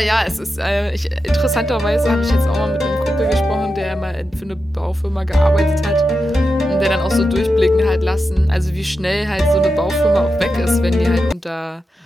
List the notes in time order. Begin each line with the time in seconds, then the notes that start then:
Already playing: D2
0.28 D2
1.28 D2 D4 D5
1.54 D#4
1.79 D4 D5
2.04 A#3 A#4
2.29 D2 C4 C5
2.54 D4
2.80 C4 C5
3.06 D4
3.30 D2 G4 G5
3.82 D#5
4.33 D2
5.33 D2 D4 D5
5.58 D#4 D#5
5.83 D4 D5
6.09 A#3 A#4
6.34 D2 C4 C5
6.60 D4
6.84 C4 C5
7.10 A#3 A#4
7.36 D2 A3 A4
8.36 D2
9.39 D2 D4 D5
9.63 D#4
9.90 D4 D5
10.15 A#3
10.41 D2 C4 C5
10.52 A#3 A#4
10.65 A#3 A#4
10.92 A3 A4
11.03 A#3 A#4
11.17 C4 C5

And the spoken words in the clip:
ja, es ist, äh, ich, interessanterweise habe ich jetzt auch mal mit einem Kumpel gesprochen, der mal für eine Baufirma gearbeitet hat. Und der dann auch so durchblicken halt lassen, also wie schnell halt so eine Baufirma auch weg ist, wenn die halt unter,